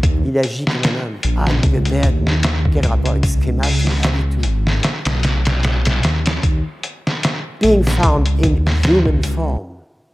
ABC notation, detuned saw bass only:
X:1
M:4/4
L:1/16
Q:"Swing 16ths" 1/4=75
K:Cblyd
V:1 name="Detuned saw bass" clef=bass
E,, z4 z B,,,2 D,,2 E,,4 D,,2- | D,,6 A,,,2 z =B,,,4- B,,, ^D,,2 | E,, z4 z B,,,2 D,,2 E,,4 D,,2 |]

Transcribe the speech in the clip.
Il agit comme un homme, angeberden. Quel rapport avec schemati, habitu? Being found in human form.